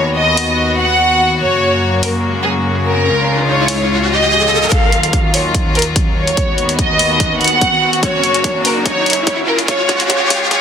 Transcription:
Already playing: D#2 D#3 B3 F#4
0.17 D#5
0.37 open hi-hat
0.79 F#5
1.41 F#2 C#3 A#3 C#5, riser
2.03 A#4, open hi-hat
2.44 G#4
2.86 A#4
3.06 C#2 G#3 F4
3.48 C#5
3.68 open hi-hat
4.10 D#5
4.72 D#2 D#3 F#3 F4 F5, kick, closed hi-hat, riser
4.92 closed hi-hat
5.03 closed hi-hat
5.13 kick, closed hi-hat
5.34 C#5, open hi-hat
5.54 kick, closed hi-hat
5.75 A#4, closed hi-hat
5.79 closed hi-hat
5.82 closed hi-hat
5.96 kick, closed hi-hat
6.17 C#5
6.27 closed hi-hat
6.37 D#2 D#3 B3 F#4, kick, closed hi-hat
6.58 closed hi-hat
6.69 closed hi-hat
6.79 D#5, kick, closed hi-hat
6.99 open hi-hat
7.20 kick, closed hi-hat
7.41 F#5, closed hi-hat
7.44 closed hi-hat
7.48 closed hi-hat
7.61 kick, closed hi-hat
7.93 closed hi-hat
8.03 F#2 C#3 A#3 C#5, kick, closed hi-hat
8.23 closed hi-hat
8.34 closed hi-hat
8.44 kick, closed hi-hat
8.65 A#4, open hi-hat
8.86 C#5, kick, closed hi-hat
9.06 closed hi-hat
9.10 closed hi-hat
9.13 closed hi-hat
9.27 kick, closed hi-hat
9.48 A#4
9.59 closed hi-hat
9.68 C#2 G#3 F4 C#5, kick, closed hi-hat
9.89 kick, closed hi-hat
10.00 closed hi-hat
10.10 C#5, kick, closed hi-hat
10.30 kick, open hi-hat
10.51 C#5, kick, closed hi-hat, reverse cymbal

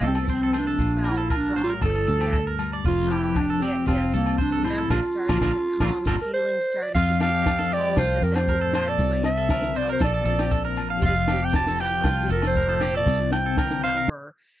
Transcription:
Already playing: F2 F3 A3 C4 G4
0.01 C2 C3 A4, closed hi-hat
0.07 C4
0.15 cross-stick, closed hi-hat, low agogo
0.28 C5, muted clean electric guitar stroke, kick, closed hi-hat, maracas
0.33 C4
0.43 A4
0.53 A3 C5, cross-stick, closed hi-hat, low agogo, maracas
0.59 D4
0.67 A4, closed hi-hat
0.78 A#1 A#2 F4, kick, closed hi-hat, maracas
1.04 A#4, cross-stick, closed hi-hat, low agogo, maracas
1.11 E4
1.17 A4, closed hi-hat
1.30 A#4, kick, cross-stick, closed hi-hat, low agogo, maracas
1.37 D4
1.56 A2 C5, closed hi-hat, maracas
1.64 F4
1.69 A#4, closed hi-hat
1.81 G1 G2 D4 A4, kick, cross-stick, closed hi-hat, low agogo, maracas
1.86 A4
1.95 A4
2.08 D2 A4, closed hi-hat, maracas
2.20 G4, cross-stick, closed hi-hat, low agogo
2.33 A4, kick, closed hi-hat, maracas
2.47 A#4
2.59 G3, closed hi-hat, low agogo, maracas
2.73 D5, closed hi-hat
2.84 F1 F2 F3 A3 C4 F4, kick, closed hi-hat, maracas
3.10 E4 G4, cross-stick, closed hi-hat, low agogo, maracas
3.24 G4, closed hi-hat
3.35 D4, kick, cross-stick, closed hi-hat, low agogo, maracas
3.50 A4
3.61 F3 C4 G4, closed hi-hat, maracas
3.74 closed hi-hat
3.86 F1 C4 F4, kick, cross-stick, closed hi-hat, low agogo, maracas
4.12 C2 C3 A#3 A4, closed hi-hat, maracas
4.26 cross-stick, closed hi-hat, low agogo
4.38 G2 D4 C5, kick, closed hi-hat, maracas
4.52 A4
4.64 A2 E4 C5, cross-stick, closed hi-hat, low agogo, maracas
4.78 A4, closed hi-hat
4.90 A#1 D3 F3 A#3 D4 F4 A#4, kick, snare, low agogo, maracas
5.29 A#1 D3 F3 A#3 D4 F4 A#4, kick, snare, low agogo, maracas
5.41 A#1 D3 F3 A#3 D4 F4 A#4, kick, snare, low agogo, maracas
5.80 A#1 D3 F3 A#3 D4 F4 A#4, kick, snare, low agogo, maracas
6.05 G1 A#2 D3 G3 G4 A4 A#4, kick, snare, low agogo, maracas
6.21 A#4
6.33 C5
6.82 D5
6.94 F2 F4 F5, kick, crash, maracas
7.09 snare
7.20 C4 G4 F5, snare, low agogo, maracas
7.34 G4
7.46 muted clean electric guitar stroke, kick, snare, low agogo, maracas
7.59 A4, snare
7.72 F3 G4 D5, maracas
7.97 C2 F4 G4 C5, kick, snare, low agogo, maracas
8.22 F2 G4 A#4, maracas
8.35 C5, snare, low agogo
8.48 A2 A#4, kick, maracas
8.61 A4
8.73 A#2 C5, snare, low agogo, maracas
8.88 A4 D5
8.99 C2 C3, kick, maracas
9.11 snare
9.23 C4 E5, snare, low agogo, maracas
9.38 A4
9.49 D3 A#4, kick, snare, low agogo, maracas
9.62 snare
9.75 C3 C5 D5, maracas
9.89 A#4 C5
9.99 A#1 A#2 A4, kick, snare, low agogo, maracas
10.04 D5
10.14 A4
10.24 A#1 C4 A4, maracas
10.39 G4, snare, low agogo
10.51 D4 A4, kick, maracas
10.65 A#4, snare
10.76 F3, low agogo, maracas
10.90 F5
11.02 F1 F2 F4 F5, kick, maracas
11.27 C4 G4, snare, low agogo, maracas
11.42 G4 G5
11.53 G4 A5, kick, snare, low agogo, maracas
11.67 A4, snare
11.78 F3 G4 G5, maracas
12.04 C2 F4 G4, kick, snare, low agogo, maracas
12.29 F1 G4 A4 A#4, maracas
12.42 snare, low agogo
12.47 C5
12.55 A2 A#4, kick, maracas
12.69 A4, snare
12.80 A#2 G4, snare, low agogo, maracas
12.95 A4 D5
13.06 C2 C3, kick, maracas
13.20 snare
13.32 C4 G5, muted clean electric guitar stroke, snare, low agogo, maracas
13.46 A4
13.57 D3 A#4, kick, snare, low agogo, maracas
13.71 snare
13.83 C3 C5 F5, maracas
13.97 A#4

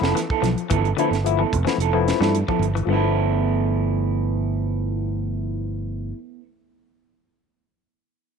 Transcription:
Already playing: F3 A3 B3 E4
0.01 F1 B3 E4 A4, snare
0.15 E3, snare, closed hi-hat
0.30 B3 E4 A4, muted fingered electric bass stroke, kick
0.42 B1 F3, snare, closed hi-hat
0.56 muted fingered electric bass stroke, closed hi-hat
0.70 G1 E3 F3 B3 E4 A4, kick, closed hi-hat
0.85 closed hi-hat
0.97 D3 F3 A3 B3 E4 A4, muted clean electric guitar stroke, closed hi-hat
1.11 G1, snare, closed hi-hat
1.24 F3 A3 B3 E4, closed hi-hat
1.39 E3 B3 E4 A4
1.53 F1, kick, closed hi-hat
1.65 E3 F3 A3 B3 E4, snare, closed hi-hat
1.78 F1 F3 E4 A4, muted clean electric guitar stroke, closed hi-hat
1.93 F3 A3 B3 E4
2.08 snare, closed hi-hat
2.20 G2 E3 B3 E4 A4, snare
2.35 closed hi-hat
2.48 F3 B3 E4 A4, kick
2.59 G1, closed hi-hat
2.75 E3, closed hi-hat
2.85 G1 G2 F3 A3, muted clean electric guitar stroke
2.90 B3 E4 A4

